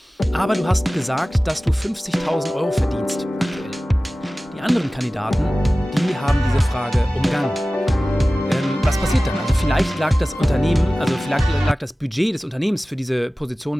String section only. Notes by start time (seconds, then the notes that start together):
5.34 G3 B4 F#5 A5
7.86 C5 D5 C6
10.43 G3 B4 F#5 A5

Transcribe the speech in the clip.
aber du hast gesagt, dass du 50.000 Euro verdienst aktuell? Die anderen Kandidaten, die haben diese Frage umgangen. Ähm, was passiert dann? Also vielleicht lag das Unternehmen, also vielleicht lag das Budget des Unternehmens für diese Position